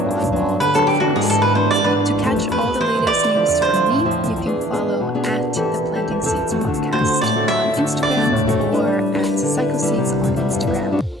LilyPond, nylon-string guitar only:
\new Staff \with { instrumentName = "Nylon-string guitar" } { \time 4/4 \key g \major \tempo 4 = 109 << { <fis b d'>8 <fis b d'>8 r16 <fis b d'>8 <e b d'>4 <e b d'>8 <e b d'>8. | <c' g' b'>16 r16 <c' g' b'>8. <c' g' b'>8. <f c' e'>8. <f c' e'>8 <f c' e'>8. | <b d' gis'>16 r16 <b d' gis'>8 r16 <b d' gis'>8. <c' g' a'>8. <c' g' a'>8 <c' g' a'>8 <a c' fis'>16~ | <a c' fis'>8 <a c' fis'>8. <a c' fis'>8. <a c' fis'>8 r16 <a c' fis'>8 <a c' fis'>8 <d' e' b'>16~ |
<d' e' b'>8 <d' e' b'>8 r16 <d' e' b'>8 <g b e'>4 <g b e'>8 <g b e'>8 <g d' fis'>16 | } \\ { g,4 d4 gis,4 gis,4 | a4 e4 d4 a,4 | e4 b,4 e4 e4 | d4 a,4 d4 a,4 |
g4 d4 c4 g,4 | } >> }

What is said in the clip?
on all the platforms. To catch all the latest news from me, you can follow at the Planting Seeds podcast on Instagram or at Cycle Seeds on Instagram,